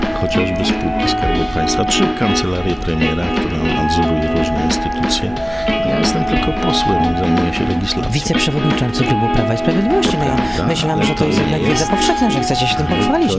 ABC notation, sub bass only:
X:1
M:4/4
L:1/16
Q:"Swing 16ths" 1/4=90
K:G#phr
V:1 name="Sub bass" clef=bass
G,,,2 D,,, G,,, z2 G,, z G,,,4- G,,, D,,, z2 | G,,, z D,,, G,,, z2 G,, z G,,,4- G,,, z2 G,,,- | G,,,2 D,,, G,,, z2 G,, z G,,,4- G,,, z3 | G,,, z D,,, G,,, z2 G,, z G,,,4- G,,, z2 G,,,- |
G,,,2 D,,, G,,, z2 G,, z3 G,,,2 D,, z G,,, D,, |]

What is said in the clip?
chociażby spółki Skarbu Państwa, czy kancelarię premiera, która nadzoruje różne instytucje. No Ja jestem tylko posłem i zajmuję się legislacją. Wiceprzewodniczący Klubu Prawa i Sprawiedliwości. To no ja prawda, myślałam, że to, to jest jednak wiedza jest- powszechna, że chcecie się tym pochwalić.